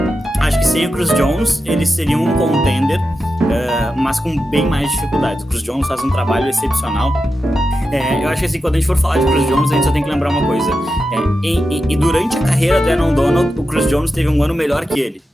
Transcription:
0.06 upright bass G#1, upright piano F#5
0.25 upright piano G#5, muted upright bass stroke
0.35 upright bass F#1, upright piano F5
0.53 upright piano E5
0.64 upright bass A#1, upright piano F#3 A#3 C4 D#4 D#5
0.82 upright piano F#4, muted upright bass stroke
0.93 upright bass G#1, upright piano A#4
1.09 upright piano F3 A3 C4 D4 D#5
1.21 upright bass A#1, upright piano D5
1.38 upright piano A#4
1.49 upright bass D2
1.68 upright piano F3 A3 C4 D4
1.78 upright bass F2
2.07 upright bass A#2, upright piano A5
2.25 upright piano E3 G3 B3 E4
2.34 upright bass A2
2.54 upright piano A#5
2.64 upright bass G2, upright piano G#5
2.82 upright piano A5
2.92 upright bass F#2, upright piano A5
3.02 upright bass E2
3.11 upright bass C#2
3.20 upright bass E2, upright piano A5
3.40 upright piano D2 E3 F#3 A3 C#4
3.50 upright bass D2
3.68 upright piano A#5
3.78 upright bass B1, upright piano G#5
3.98 upright piano A5
4.08 upright bass A1, upright piano A5
4.37 upright bass G1, upright piano A5
4.55 upright piano E3 G#3 A3 C4
4.65 upright bass F#1
4.84 upright piano A#5, muted upright bass stroke
4.94 upright bass A1
4.98 upright piano G#5
5.12 upright piano F#3 A3 C#4 D#4 A5
5.22 upright bass B1, upright piano A5
5.51 upright bass D#2
5.80 upright bass E2, upright piano D6
5.98 upright piano C#6, muted upright bass stroke
6.09 upright bass F#2, upright piano B5
6.27 upright piano G3 A3 D4 F#4 A5
6.37 upright bass A2
6.41 upright piano G5
6.57 upright piano A5
6.66 upright bass D2
6.71 upright piano C#6
6.87 upright piano A#5
6.95 upright bass C#2
7.00 upright piano B5
7.15 upright piano E5
7.24 upright bass B1
7.43 upright piano A#3 C#4 D4 E4
7.53 upright bass F#1, upright piano A#5
7.72 upright piano G5
7.82 upright bass A#1, upright piano G#5
8.00 upright piano A#5
8.10 upright bass B1, upright piano A3 C#4 D4 F#4 A5
8.19 upright bass A1
8.30 upright bass F#1
8.38 upright bass A1
8.56 muted upright bass stroke
8.67 upright bass C#2
8.97 upright bass D2
9.15 upright piano G3 C4 C#4 G4 A5
9.25 upright bass D#2, upright piano A#5
9.37 upright piano A5
9.48 upright piano A#5
9.54 upright bass C2, upright piano C6
9.73 upright piano G3 C4 C#4 F4 A#5
9.83 upright bass C#2, upright piano A5
10.01 upright piano C#5, muted upright bass stroke
10.12 upright bass F2, upright piano F5
10.30 upright piano A#5
10.39 upright bass D2, upright piano F#3 A3 C#4 E4 A5
10.59 upright piano B5
10.68 upright bass E2, upright piano C#6
10.87 upright piano A#5
10.96 upright bass B2, upright piano B5
11.16 upright piano G3 A3 D4 D#4 D6
11.25 upright bass G2
11.53 upright bass E2, upright piano G3 B3 D4 F#4
11.83 upright bass D2
12.02 upright piano B5
12.12 upright bass F2, upright piano A5
12.30 upright piano A3 C4 D#4 A4 G5, muted upright bass stroke
12.41 upright bass C2, upright piano F5
12.69 upright bass A#1, alto saxophone A4
12.89 alto saxophone F4
12.98 upright bass A1, alto saxophone D4
13.18 alto saxophone F4
13.27 upright bass C2, upright piano A#3 C4 D4 F4 A4
13.46 muted upright bass stroke
13.56 upright bass A#1
13.75 upright piano A3 C4 D#4 G4 C5
13.86 upright bass A1
14.14 upright bass C2
14.43 upright bass D2
14.72 upright bass F#2
14.90 upright piano G3 A#3 D4 F4 A4, muted upright bass stroke

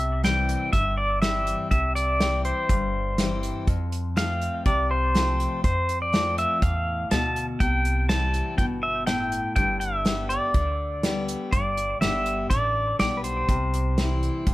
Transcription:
Already playing: upright bass C2, steel-string acoustic guitar C3, pedal steel guitar E5
0.23 steel-string acoustic guitar E3 G3 C4 E4, pedal steel guitar G5, snare, closed hi-hat
0.49 closed hi-hat
0.73 upright bass G1, steel-string acoustic guitar G2, pedal steel guitar E5, kick, closed hi-hat
0.98 pedal steel guitar D5
1.22 steel-string acoustic guitar E3 G3 C4 E4, pedal steel guitar E5, snare, closed hi-hat
1.47 closed hi-hat
1.71 upright bass C2, steel-string acoustic guitar C3, pedal steel guitar E5, kick, closed hi-hat
1.95 pedal steel guitar D5, closed hi-hat
2.20 steel-string acoustic guitar E3 G3 C4 E4, snare, closed hi-hat
2.45 pedal steel guitar C5, closed hi-hat
2.69 upright bass G1, steel-string acoustic guitar G2, kick, closed hi-hat
3.18 steel-string acoustic guitar E3 G3 C4 E4, snare, closed hi-hat
3.43 closed hi-hat
3.67 upright bass F2, steel-string acoustic guitar F2, kick, closed hi-hat
3.92 closed hi-hat
4.16 steel-string acoustic guitar F3 A3 C4 F4, pedal steel guitar F5, snare, closed hi-hat
4.41 closed hi-hat
4.66 upright bass C2, steel-string acoustic guitar C3, pedal steel guitar D5, kick, closed hi-hat
4.91 pedal steel guitar C5
5.15 steel-string acoustic guitar F3 A3 C4 F4, snare, closed hi-hat
5.40 closed hi-hat
5.64 steel-string acoustic guitar F2, upright bass F2, pedal steel guitar C5, kick, closed hi-hat
5.89 closed hi-hat
6.02 pedal steel guitar D5
6.13 steel-string acoustic guitar F3 A3 C4 F4, snare, closed hi-hat
6.38 pedal steel guitar E5, closed hi-hat
6.62 upright bass E2, steel-string acoustic guitar A2, pedal steel guitar F5, kick, closed hi-hat
7.11 upright bass D2, steel-string acoustic guitar B2, pedal steel guitar A5, snare, closed hi-hat
7.36 closed hi-hat
7.60 upright bass C2, steel-string acoustic guitar C3, pedal steel guitar G5, kick, closed hi-hat
7.85 closed hi-hat
8.09 steel-string acoustic guitar E3 G3 C4 E4, pedal steel guitar A5, snare, closed hi-hat
8.34 closed hi-hat
8.58 upright bass G1, steel-string acoustic guitar B2, pedal steel guitar G5, kick, closed hi-hat
8.83 pedal steel guitar E5
9.07 steel-string acoustic guitar A2, pedal steel guitar G5, snare, closed hi-hat
9.32 closed hi-hat
9.56 upright bass G1, steel-string acoustic guitar G2, pedal steel guitar G5, kick, closed hi-hat
9.80 pedal steel guitar E5, closed hi-hat
10.05 steel-string acoustic guitar D3 G3 B3 G4, snare, closed hi-hat
10.29 pedal steel guitar D5, closed hi-hat
10.54 upright bass D2, steel-string acoustic guitar D3, kick, closed hi-hat
11.03 steel-string acoustic guitar D3 G3 B3 G4, snare, closed hi-hat
11.28 closed hi-hat
11.52 upright bass G1, steel-string acoustic guitar G2, pedal steel guitar D5, kick, closed hi-hat
11.77 closed hi-hat
12.01 upright bass G1, steel-string acoustic guitar D3 G3 B3 G4, pedal steel guitar E5, snare, closed hi-hat
12.26 closed hi-hat
12.50 upright bass A1, steel-string acoustic guitar D3, pedal steel guitar D5, kick, closed hi-hat
12.99 upright bass B1, steel-string acoustic guitar D3 G3 B3 G4, pedal steel guitar D5, snare, closed hi-hat
13.17 pedal steel guitar B4
13.24 pedal steel guitar C5, closed hi-hat
13.49 upright bass C2, steel-string acoustic guitar C3, kick, closed hi-hat
13.74 closed hi-hat
13.98 steel-string acoustic guitar E3 G3 C4 E4, snare, closed hi-hat
14.23 closed hi-hat
14.47 upright bass G1, steel-string acoustic guitar G2, kick, closed hi-hat

